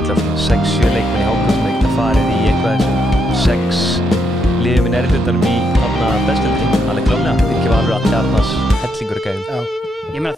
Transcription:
Already playing: D#3 A#3 D#4 G4
0.01 D#2, muted overdriven electric guitar stroke
0.17 D#3 G3 A#3 D#4, snare, open hi-hat
0.50 G2 F5, kick
0.66 G3 A#3 D#4
0.82 C2 C3 G3 C4 D#4 G4 C5 D#5, kick, open hi-hat
1.15 C3 G3 C4 D#4 G4 C5 D#5 G5
1.31 A1 G3 C4 D#4
1.47 C3 G3 C4 D#4 G4 C5 D5, snare, open hi-hat
1.81 A1 C3 G3 C4 D#4, kick
1.85 A#5
1.98 muted overdriven electric guitar stroke
2.14 G4 C5 D5 G5, kick, open hi-hat
2.30 F2 G3 C4 D#4
2.46 C3 G3 C4 D#4, kick
2.64 muted overdriven electric guitar stroke
2.79 C2 C3 G3 C4 D#4 G4 C5 F5, snare, open hi-hat
3.12 kick
3.29 C2 G3 C4 D#4
3.45 F2 C3 F3 A#3 C4 F4 A#4 C5, kick, open hi-hat
3.49 F3
3.78 F3 A#3 C4 F4 A#4 D#5
3.95 F2 A#3 C4 F4
4.11 F3 A#3 C4 F4 A#4 C5, snare, open hi-hat
4.44 F2 F3 A#3 C4 F4, kick
4.61 muted overdriven electric guitar stroke
4.77 F4 A#4 C5, kick, open hi-hat
4.93 F2 A#3 C4 F4
5.09 F3 A#3 C4 F4, kick, snare
5.26 F2, muted overdriven electric guitar stroke
5.41 F3 A#3 C4 F4 A#4 C5, snare, open hi-hat
5.46 G5
5.73 C2 C3 D#3 G3 C4 D#4 G4 C5 A#5, kick
5.90 G3 C4 G4
5.95 G5
6.06 C2 C3 D#3 G3 C4 G4 G5, open hi-hat
6.40 D#3 G3 C4 D#4 G4 C5
6.56 A1 G3 C4 G4, snare
6.73 C3 D#3 G3 C4 D#4 G4 C5, snare, open hi-hat
7.05 A1 D#3 G3 C4 G4, kick
7.09 F5
7.22 muted overdriven electric guitar stroke
7.38 D#4 G4 A#4, kick, open hi-hat
7.54 F2 G3 C4 G4
7.70 D#3 G3 C4 G4 C5, kick
7.87 muted overdriven electric guitar stroke
8.03 C2 C3 D#3 G3 C4 D#4 G4 A#4 D#5, snare, open hi-hat
8.38 G4, kick
8.52 C2 G3 C4 G4
8.70 A4, kick, crash

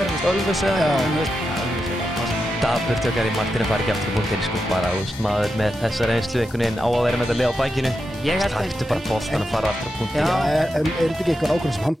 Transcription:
0.07 F1 F2 C3 F3 A3 C4 G4 G5, kick, crash
0.12 F4
0.21 F1 F4 F5
0.38 F1, snare, open hi-hat
0.53 F1 G4 G5
0.60 kick
0.67 A1 A4 A5, kick, open hi-hat
0.82 F2 C3 F3 A4 A5
0.96 F1 F2 C3 F3, snare, open hi-hat
1.11 A1 F3 A3 C4 F4 G4 G5
1.26 F1 F2 C3 F3 A3 C4 F4 G4 G5, kick, open hi-hat
1.42 F1 F4 F5
1.56 F1, snare, open hi-hat
1.71 F1
1.79 kick
1.86 F2, kick, open hi-hat
2.00 F1 F2 C3 F3 F4 F5
2.14 F1 F2 C3 F3, snare, open hi-hat
2.29 A1 A2 E3 A3 C4 E4 E5, kick, crash
2.34 E4
2.45 A1
2.60 A1 E4 E5
2.74 A1 E4 E5, snare, open hi-hat
2.89 A1
2.98 kick
3.04 C2 A2 E3 A3 C4 C5, kick, open hi-hat
3.18 A2 E3 A3
3.33 A1 A2 E3 A3 C4 A4, snare, open hi-hat
3.38 E4
3.48 A1
3.63 G1 G2 D3 G3 A3 B3 A4, kick, open hi-hat
3.67 D4
3.79 G1 B3 B4
3.94 G1, snare, open hi-hat
4.08 B1
4.17 kick
4.22 A1 A2 E3 A3 C4, kick, snare
4.26 E4
4.38 A1
4.52 A1, snare
4.67 A1, snare
4.83 C2 C3 E3 G3 C4 E4, kick, crash
4.98 C2, open hi-hat
5.13 C2, open hi-hat
5.28 C2 C4 C5, open hi-hat
5.42 C2, snare, open hi-hat
5.57 C2, open hi-hat
5.66 D4 D5
5.73 C2, open hi-hat
5.89 C2 C4 C5, open hi-hat
6.03 F1 F2 C3 F3 A3 C4 F4, kick, open hi-hat
6.18 F1, open hi-hat
6.33 F1, open hi-hat
6.48 F1, open hi-hat
6.63 F1, snare, open hi-hat
6.78 F1, open hi-hat
6.93 F#1 E4 E5, open hi-hat
7.09 G1 G2 D3 G3 B3 D4 D5, open hi-hat
7.23 G1, crash
7.38 G1 G4 G5, open hi-hat
7.53 G1, open hi-hat
7.68 G1, open hi-hat
7.84 G1 E4 E5, snare, open hi-hat
7.98 G1 D4 D5, open hi-hat
8.14 G1, open hi-hat
8.28 G1 G2 D3 G3 B3 D4, open hi-hat
8.43 G1 B3 B4, kick, open hi-hat
8.59 G1, open hi-hat
8.67 C4 C5
8.74 G1, open hi-hat
8.89 G1 D4 D5, open hi-hat
9.04 G1, snare, open hi-hat
9.20 G1 D4 D5, open hi-hat
9.34 G1 F4 F5, open hi-hat
9.50 G1 E4 E5, snare
9.65 C2 C3 G3 C4 E4, kick, crash, splash
9.80 C2 A4 A5, open hi-hat
9.94 C2, open hi-hat
10.10 C2, open hi-hat
10.24 C2 G4, snare, open hi-hat
10.29 G5
10.39 C2 E4, open hi-hat
10.44 E5
10.54 C2, open hi-hat
10.69 E2, open hi-hat
10.85 F1 F2 C3 F3 A3 C4 C5, kick, open hi-hat
10.99 F1, open hi-hat
11.09 E4 E5
11.13 F1, open hi-hat
11.29 F1 F4, open hi-hat
11.33 F5
11.44 F1, snare, open hi-hat
11.59 F1 F4, open hi-hat
11.64 F5
11.75 F1 E4 E5, open hi-hat

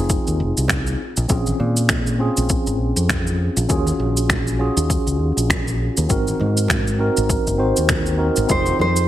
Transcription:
Already playing: F1 C4 D#4 F4 G#4
0.09 kick, cabasa
0.27 D#2, cabasa
0.40 F1
0.57 C2, cabasa
0.68 finger snap, kick, low conga, cabasa
0.87 cabasa
1.17 A#1, cabasa
1.28 A#1 C4 C#4 F4 G#4, kick, cabasa
1.46 high conga, cabasa
1.60 A#2, high conga
1.77 cabasa
1.89 finger snap, kick, low conga, cabasa
2.07 cabasa
2.19 C4 C#4 F4 G#4
2.37 A#1, cabasa
2.49 kick, cabasa
2.67 G#1, cabasa
2.79 A#1
2.96 F2, cabasa
3.09 finger snap, kick, low conga, cabasa
3.27 cabasa
3.57 A#1, cabasa
3.69 D#2 C#4 F4 F#4 G#4, kick, cabasa
3.86 high conga, cabasa
3.99 A#1, high conga
4.17 cabasa
4.29 finger snap, kick, low conga, cabasa
4.47 cabasa
4.59 C#4 F4 F#4 G#4
4.77 D#2, cabasa
4.90 kick, cabasa
5.07 C#2, cabasa
5.20 D#2
5.37 A#1, cabasa
5.50 finger snap, kick, low conga, cabasa
5.68 cabasa
5.97 D#2, cabasa
6.09 G#1 C4 D#4 F#4 A#4, kick, cabasa
6.27 high conga, cabasa
6.40 G#2, high conga
6.57 cabasa
6.68 finger snap, kick, low conga, cabasa
6.87 cabasa
6.99 C4 D#4 F#4 A#4
7.17 G#1, cabasa
7.30 kick, cabasa
7.47 F#1, cabasa
7.58 G#1 C4 D#4 F#4 C5
7.76 D#2, cabasa
7.89 finger snap, kick, low conga, cabasa
8.06 cabasa
8.18 C4 D#4 F#4 A#4
8.36 G#1, cabasa
8.47 F1 C4 D#4 F4 G#4 C5, kick, cabasa
8.66 high bongo, high conga, cabasa
8.79 F2 C5, high conga
8.96 cabasa

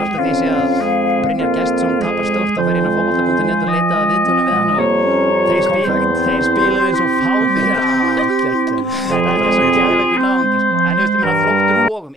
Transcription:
Already playing: G#3 G#4 G5
0.18 F2 C4 C#4 F4 F5
0.80 G#3 C4 G#4
1.39 F2 A#3 C4 F4
1.99 G#3 G#4
2.56 F2 F3 C5 G#5
2.85 G#3
3.11 C4
3.39 G#3
3.66 F3 D#5
3.94 G#3
4.25 C4
4.51 G#3
4.75 F2 G3 A#3 A#5
4.79 C#5
5.05 C#4
5.31 F4
5.58 G4
5.84 E2 G3 C4 C5 C6
6.12 C4
6.40 E4
6.66 G4
6.94 E4 G4
7.21 C4
7.48 G3
7.75 C4
8.03 E4
8.30 G4
8.55 E4
8.83 C4
9.09 F2 F3 G#4
9.36 G#3
9.62 C4
9.89 F4
10.16 C4 C5
10.43 G#3
10.71 F3
10.97 G#3
11.23 G2 E3 G3 A#4 A#5
11.50 G3
11.76 A#3

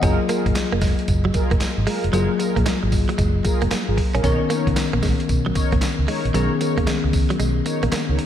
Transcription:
Already playing: D#5
0.02 F#1 F#3 A#3 C#4 F4 G#4 A#4, kick, closed hi-hat, tambourine
0.29 A#3 F4 G#4 A#4, closed hi-hat, tambourine
0.46 G#1, muted clean electric guitar stroke, kick, closed hi-hat
0.55 muted clean electric guitar stroke, snare, clap, closed hi-hat, tambourine
0.72 F1 A#3
0.81 G#3, kick, snare, open hi-hat, tambourine
0.99 closed hi-hat
1.08 F#1, kick, closed hi-hat, tambourine
1.25 F#3
1.34 F4 G#4 A#4, muted clean electric guitar stroke, kick, closed hi-hat, tambourine
1.51 F1 A#3, kick, closed hi-hat
1.61 muted fingered electric bass stroke, snare, clap, closed hi-hat, tambourine
1.78 G#1
1.87 G#3 F4 G#4 A#4, open hi-hat
2.04 F1, closed hi-hat
2.12 F#1 F#3 A#3 F4 G#4 A#4, closed hi-hat, tambourine
2.39 F4 G#4 A#4, muted clean electric guitar stroke, closed hi-hat, tambourine
2.56 A#1 A#3, kick, closed hi-hat
2.66 G#3, muted fingered electric bass stroke, snare, clap, closed hi-hat, tambourine
2.83 G#1, muted clean electric guitar stroke
2.92 kick, open hi-hat, tambourine
3.09 F#3, closed hi-hat
3.18 F#1 G#3, kick, closed hi-hat, tambourine
3.45 F4 G#4 A#4, muted clean electric guitar stroke, kick, closed hi-hat, tambourine
3.62 F1 A#3, closed hi-hat
3.71 A#3, snare, clap, closed hi-hat, tambourine
3.88 G#1 F4 G#4 A#4
3.97 muted clean electric guitar stroke, kick, open hi-hat
4.14 A#1 C#4 F4 G#4 A#4, closed hi-hat
4.23 B1 D#3 B3 C#4 D#4 A#4 C#5, kick, closed hi-hat, tambourine
4.50 A#3 D#4 A#4 C#5, closed hi-hat, tambourine
4.67 C#2, muted clean electric guitar stroke, kick, closed hi-hat
4.76 muted clean electric guitar stroke, muted fingered electric bass stroke, snare, clap, closed hi-hat, tambourine
4.93 A#1 A#3
5.03 G#3, kick, snare, open hi-hat, tambourine
5.20 closed hi-hat
5.29 B1, kick, closed hi-hat, tambourine
5.46 F#3
5.55 D#4 A#4 C#5, muted clean electric guitar stroke, kick, closed hi-hat, tambourine
5.72 A#1 A#3, kick, closed hi-hat
5.82 muted fingered electric bass stroke, snare, clap, closed hi-hat, tambourine
5.99 C#2
6.08 G#3 D#4 A#4 C#5, open hi-hat
6.25 A#1, closed hi-hat
6.33 B1 D#3 F#3 B3 C#4 D#4 G#4 A#4 C#5, closed hi-hat, tambourine
6.61 D#4 A#4 C#5, muted clean electric guitar stroke, closed hi-hat, tambourine
6.78 D#2 A#3, kick, closed hi-hat
6.87 G#3, muted fingered electric bass stroke, snare, clap, closed hi-hat, tambourine
7.04 C#2, muted clean electric guitar stroke
7.13 kick, open hi-hat, tambourine
7.30 F#3, closed hi-hat
7.40 B1 G#3, closed hi-hat, tambourine
7.66 D#4 A#4 C#5, muted clean electric guitar stroke, closed hi-hat, tambourine
7.83 A#1 A#3, closed hi-hat
7.92 A#3, muted fingered electric bass stroke, snare, clap, closed hi-hat, tambourine
8.09 C#2 D#4 A#4 C#5
8.19 muted clean electric guitar stroke, closed hi-hat

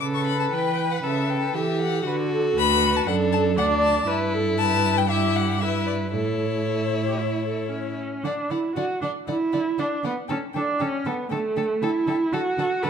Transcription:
0.00 C#3 A4 B4 D6
0.15 C#6
0.26 B5
0.40 A5
0.52 E3 B4 G5
0.91 F#5
1.04 C#3 A4 E5
1.30 G5
1.54 E3 G4 A4 E5
1.82 F#5
2.06 D3 F#4 B4
2.32 A4
2.57 D2 B4 B5
2.96 A5
3.07 F#2 D4 A4 F#5
3.33 A5
3.57 D2 D4 D5 F#5
3.83 A5
4.07 G2 E4 B4
4.34 A4
4.59 B4 A5
4.98 G5
5.09 E4 G4 E5
5.36 F#5
5.61 E4 B4 E5
5.87 D5
6.13 A2 E4 A4 C#5
6.66 A4
7.08 G4
7.19 E4
7.47 A4
7.71 C#4
8.24 D3 D4 D5 F#5
8.50 D3 E4 D5 F#5
8.76 D3 F#4 D5 F#5
9.01 D3 D4 D5 F#5
9.27 D3 E4 D5 F#5
9.53 D3 D5 F#5
9.78 D3 D4 D5 F#5
10.03 D3 B3 D5 F#5
10.28 D3 C#4 A4 G5
10.53 D3 D4 A4 G5
10.79 D3 C#4 A4 G5
11.05 D3 B3 A4 G5
11.30 D3 A3 A4 G5
11.56 D3 A4 G5
11.82 D3 E4 A4 G5
12.07 D3 A4 G5
12.33 D3 F#4 A4 F#5
12.58 D3 A4 F#5
12.83 D3 A4 B4 F#5

